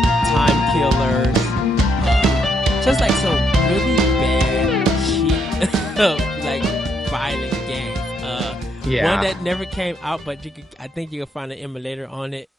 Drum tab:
CC |----------------|----------------|----------------|x---------------|
RD |b---b---b---b---|b---b---b---b---|b---b---b---b---|----------------|
HH |----------------|----------------|----------------|--x-x-x-x-x-x-x-|
SD |--o-o-------o---|--o-o-------oo--|--o-o-------o---|----o-------o---|
BD |o--o----o--o----|o--o----o--o----|o-------o-------|o-------o-----o-|

CC |----------------|----------------|----------------|
RD |----------------|----------------|----------------|
HH |x-x-x-x-x-x-x-x-|x-x-x-x-x-x-x-x-|x-x-x-x---------|
SD |----o-------o---|----r-------r---|----r----------o|
BD |o-------o-----o-|o-------o-----o-|o-------oo-oo-o-|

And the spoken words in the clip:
Time Killers, uh, just like some really bad, cheap, like violent games. Uh, yeah. one that never came out, but you could, I think you can find an emulator on it,